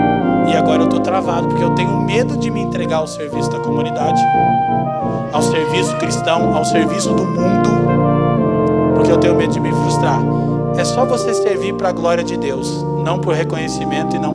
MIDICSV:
0, 0, Header, 1, 6, 480
1, 0, Start_track
1, 0, Tempo, 692042
1, 857, Time_signature, 6, 3, 24, 8
1, 2305, Tempo, 675676
1, 6145, Tempo, 705882
1, 8065, Tempo, 680272
1, 10024, End_track
2, 0, Start_track
2, 0, Title_t, "Cornet"
2, 0, Program_c, 0, 56
2, 0, Note_on_c, 0, 79, 90
2, 147, Note_on_c, 0, 77, 83
2, 157, Note_off_c, 0, 79, 0
2, 500, Note_off_c, 0, 77, 0
2, 511, Note_on_c, 0, 74, 78
2, 624, Note_on_c, 0, 72, 66
2, 635, Note_off_c, 0, 74, 0
2, 863, Note_on_c, 0, 70, 82
2, 873, Note_off_c, 0, 72, 0
2, 1584, Note_off_c, 0, 70, 0
2, 2305, Note_on_c, 0, 70, 83
2, 2674, Note_on_c, 0, 77, 75
2, 2685, Note_off_c, 0, 70, 0
2, 2781, Note_off_c, 0, 77, 0
2, 2785, Note_on_c, 0, 79, 91
2, 3376, Note_off_c, 0, 79, 0
2, 3387, Note_on_c, 0, 75, 69
2, 3497, Note_on_c, 0, 73, 67
2, 3508, Note_off_c, 0, 75, 0
2, 3734, Note_off_c, 0, 73, 0
2, 3738, Note_on_c, 0, 70, 87
2, 4105, Note_on_c, 0, 75, 84
2, 4116, Note_off_c, 0, 70, 0
2, 4227, Note_on_c, 0, 77, 81
2, 4238, Note_off_c, 0, 75, 0
2, 4826, Note_off_c, 0, 77, 0
2, 4830, Note_on_c, 0, 74, 80
2, 4939, Note_on_c, 0, 72, 79
2, 4950, Note_off_c, 0, 74, 0
2, 5177, Note_off_c, 0, 72, 0
2, 5182, Note_on_c, 0, 65, 97
2, 5532, Note_off_c, 0, 65, 0
2, 5540, Note_on_c, 0, 72, 93
2, 5594, Note_off_c, 0, 72, 0
2, 5658, Note_on_c, 0, 74, 85
2, 5895, Note_on_c, 0, 72, 86
2, 5905, Note_off_c, 0, 74, 0
2, 6270, Note_on_c, 0, 70, 75
2, 6280, Note_off_c, 0, 72, 0
2, 6381, Note_on_c, 0, 69, 83
2, 6391, Note_off_c, 0, 70, 0
2, 6615, Note_off_c, 0, 69, 0
2, 6619, Note_on_c, 0, 70, 86
2, 7222, Note_off_c, 0, 70, 0
2, 7338, Note_on_c, 0, 74, 71
2, 8061, Note_on_c, 0, 72, 62
2, 8072, Note_off_c, 0, 74, 0
2, 8535, Note_off_c, 0, 72, 0
2, 8540, Note_on_c, 0, 70, 54
2, 8771, Note_off_c, 0, 70, 0
2, 8780, Note_on_c, 0, 70, 53
2, 9243, Note_off_c, 0, 70, 0
2, 9250, Note_on_c, 0, 69, 51
2, 9480, Note_off_c, 0, 69, 0
2, 9484, Note_on_c, 0, 67, 62
2, 9969, Note_off_c, 0, 67, 0
2, 9982, Note_on_c, 0, 65, 53
2, 10024, Note_off_c, 0, 65, 0
2, 10024, End_track
3, 0, Start_track
3, 0, Title_t, "Trumpet"
3, 0, Program_c, 1, 56
3, 0, Note_on_c, 1, 67, 66
3, 150, Note_on_c, 1, 65, 61
3, 160, Note_off_c, 1, 67, 0
3, 854, Note_off_c, 1, 65, 0
3, 858, Note_on_c, 1, 65, 50
3, 1520, Note_off_c, 1, 65, 0
3, 1578, Note_on_c, 1, 65, 56
3, 1917, Note_off_c, 1, 65, 0
3, 1956, Note_on_c, 1, 72, 51
3, 2008, Note_off_c, 1, 72, 0
3, 2064, Note_on_c, 1, 74, 44
3, 2300, Note_off_c, 1, 74, 0
3, 2312, Note_on_c, 1, 65, 55
3, 2419, Note_off_c, 1, 65, 0
3, 2548, Note_on_c, 1, 65, 44
3, 2656, Note_off_c, 1, 65, 0
3, 2792, Note_on_c, 1, 65, 50
3, 2900, Note_off_c, 1, 65, 0
3, 3033, Note_on_c, 1, 64, 49
3, 3140, Note_off_c, 1, 64, 0
3, 3269, Note_on_c, 1, 64, 53
3, 3377, Note_off_c, 1, 64, 0
3, 3515, Note_on_c, 1, 64, 49
3, 3620, Note_off_c, 1, 64, 0
3, 3747, Note_on_c, 1, 65, 52
3, 3854, Note_off_c, 1, 65, 0
3, 3992, Note_on_c, 1, 65, 49
3, 4100, Note_off_c, 1, 65, 0
3, 4240, Note_on_c, 1, 65, 49
3, 4346, Note_off_c, 1, 65, 0
3, 4480, Note_on_c, 1, 65, 56
3, 4586, Note_off_c, 1, 65, 0
3, 4712, Note_on_c, 1, 65, 64
3, 4819, Note_off_c, 1, 65, 0
3, 4962, Note_on_c, 1, 65, 56
3, 5065, Note_off_c, 1, 65, 0
3, 5191, Note_on_c, 1, 65, 69
3, 5875, Note_off_c, 1, 65, 0
3, 5898, Note_on_c, 1, 65, 67
3, 6605, Note_off_c, 1, 65, 0
3, 6623, Note_on_c, 1, 65, 61
3, 7815, Note_off_c, 1, 65, 0
3, 8069, Note_on_c, 1, 62, 39
3, 9463, Note_off_c, 1, 62, 0
3, 9492, Note_on_c, 1, 63, 37
3, 10024, Note_off_c, 1, 63, 0
3, 10024, End_track
4, 0, Start_track
4, 0, Title_t, "French horn"
4, 0, Program_c, 2, 60
4, 0, Note_on_c, 2, 62, 74
4, 148, Note_on_c, 2, 60, 68
4, 158, Note_off_c, 2, 62, 0
4, 857, Note_off_c, 2, 60, 0
4, 861, Note_on_c, 2, 58, 59
4, 2057, Note_off_c, 2, 58, 0
4, 2306, Note_on_c, 2, 58, 50
4, 2414, Note_off_c, 2, 58, 0
4, 2539, Note_on_c, 2, 58, 54
4, 2649, Note_off_c, 2, 58, 0
4, 2784, Note_on_c, 2, 58, 48
4, 2894, Note_off_c, 2, 58, 0
4, 3025, Note_on_c, 2, 58, 56
4, 3134, Note_off_c, 2, 58, 0
4, 3269, Note_on_c, 2, 58, 48
4, 3377, Note_off_c, 2, 58, 0
4, 3508, Note_on_c, 2, 58, 51
4, 3615, Note_off_c, 2, 58, 0
4, 3747, Note_on_c, 2, 58, 60
4, 3855, Note_off_c, 2, 58, 0
4, 3987, Note_on_c, 2, 58, 54
4, 4096, Note_off_c, 2, 58, 0
4, 4222, Note_on_c, 2, 58, 55
4, 4333, Note_off_c, 2, 58, 0
4, 4460, Note_on_c, 2, 57, 57
4, 4570, Note_off_c, 2, 57, 0
4, 4705, Note_on_c, 2, 57, 55
4, 4813, Note_off_c, 2, 57, 0
4, 4947, Note_on_c, 2, 57, 64
4, 5054, Note_off_c, 2, 57, 0
4, 5185, Note_on_c, 2, 58, 64
4, 5890, Note_on_c, 2, 57, 67
4, 5901, Note_off_c, 2, 58, 0
4, 6613, Note_on_c, 2, 58, 61
4, 6623, Note_off_c, 2, 57, 0
4, 7286, Note_off_c, 2, 58, 0
4, 7332, Note_on_c, 2, 58, 60
4, 7674, Note_off_c, 2, 58, 0
4, 7708, Note_on_c, 2, 65, 67
4, 7817, Note_off_c, 2, 65, 0
4, 7821, Note_on_c, 2, 67, 66
4, 8055, Note_off_c, 2, 67, 0
4, 8059, Note_on_c, 2, 58, 43
4, 8747, Note_off_c, 2, 58, 0
4, 8775, Note_on_c, 2, 58, 35
4, 9485, Note_on_c, 2, 60, 41
4, 9496, Note_off_c, 2, 58, 0
4, 10024, Note_off_c, 2, 60, 0
4, 10024, End_track
5, 0, Start_track
5, 0, Title_t, "Trombone"
5, 0, Program_c, 3, 57
5, 0, Note_on_c, 3, 51, 72
5, 138, Note_off_c, 3, 51, 0
5, 142, Note_on_c, 3, 53, 66
5, 490, Note_off_c, 3, 53, 0
5, 498, Note_on_c, 3, 51, 59
5, 851, Note_off_c, 3, 51, 0
5, 856, Note_on_c, 3, 50, 59
5, 2054, Note_off_c, 3, 50, 0
5, 2308, Note_on_c, 3, 50, 50
5, 2416, Note_off_c, 3, 50, 0
5, 2545, Note_on_c, 3, 50, 50
5, 2654, Note_off_c, 3, 50, 0
5, 2788, Note_on_c, 3, 50, 43
5, 2897, Note_off_c, 3, 50, 0
5, 3034, Note_on_c, 3, 49, 48
5, 3141, Note_off_c, 3, 49, 0
5, 3271, Note_on_c, 3, 49, 46
5, 3378, Note_off_c, 3, 49, 0
5, 3512, Note_on_c, 3, 49, 49
5, 3618, Note_off_c, 3, 49, 0
5, 3746, Note_on_c, 3, 50, 55
5, 3853, Note_off_c, 3, 50, 0
5, 3981, Note_on_c, 3, 50, 60
5, 4092, Note_off_c, 3, 50, 0
5, 4223, Note_on_c, 3, 50, 45
5, 4333, Note_off_c, 3, 50, 0
5, 4470, Note_on_c, 3, 51, 56
5, 4578, Note_off_c, 3, 51, 0
5, 4712, Note_on_c, 3, 51, 58
5, 4819, Note_off_c, 3, 51, 0
5, 4947, Note_on_c, 3, 51, 53
5, 5054, Note_off_c, 3, 51, 0
5, 5184, Note_on_c, 3, 50, 71
5, 5871, Note_off_c, 3, 50, 0
5, 5902, Note_on_c, 3, 51, 72
5, 6626, Note_on_c, 3, 50, 63
5, 6636, Note_off_c, 3, 51, 0
5, 7841, Note_off_c, 3, 50, 0
5, 8065, Note_on_c, 3, 53, 39
5, 9462, Note_off_c, 3, 53, 0
5, 9488, Note_on_c, 3, 51, 38
5, 10024, Note_off_c, 3, 51, 0
5, 10024, End_track
6, 0, Start_track
6, 0, Title_t, "Tuba"
6, 0, Program_c, 4, 58
6, 0, Note_on_c, 4, 34, 77
6, 142, Note_on_c, 4, 32, 75
6, 152, Note_off_c, 4, 34, 0
6, 854, Note_off_c, 4, 32, 0
6, 858, Note_on_c, 4, 34, 64
6, 2055, Note_off_c, 4, 34, 0
6, 2304, Note_on_c, 4, 34, 63
6, 2413, Note_off_c, 4, 34, 0
6, 2550, Note_on_c, 4, 34, 52
6, 2658, Note_off_c, 4, 34, 0
6, 2787, Note_on_c, 4, 34, 57
6, 2896, Note_off_c, 4, 34, 0
6, 3026, Note_on_c, 4, 34, 65
6, 3135, Note_off_c, 4, 34, 0
6, 3269, Note_on_c, 4, 34, 50
6, 3376, Note_off_c, 4, 34, 0
6, 3508, Note_on_c, 4, 34, 64
6, 3615, Note_off_c, 4, 34, 0
6, 3752, Note_on_c, 4, 34, 60
6, 3858, Note_off_c, 4, 34, 0
6, 3989, Note_on_c, 4, 34, 56
6, 4098, Note_off_c, 4, 34, 0
6, 4235, Note_on_c, 4, 34, 59
6, 4343, Note_off_c, 4, 34, 0
6, 4479, Note_on_c, 4, 36, 73
6, 4585, Note_off_c, 4, 36, 0
6, 4713, Note_on_c, 4, 36, 63
6, 4819, Note_off_c, 4, 36, 0
6, 4952, Note_on_c, 4, 36, 70
6, 5058, Note_off_c, 4, 36, 0
6, 5188, Note_on_c, 4, 34, 82
6, 5873, Note_off_c, 4, 34, 0
6, 5903, Note_on_c, 4, 29, 82
6, 6621, Note_on_c, 4, 34, 69
6, 6631, Note_off_c, 4, 29, 0
6, 7839, Note_off_c, 4, 34, 0
6, 8061, Note_on_c, 4, 34, 44
6, 8748, Note_off_c, 4, 34, 0
6, 8774, Note_on_c, 4, 38, 42
6, 9482, Note_on_c, 4, 36, 43
6, 9492, Note_off_c, 4, 38, 0
6, 10024, Note_off_c, 4, 36, 0
6, 10024, End_track
0, 0, End_of_file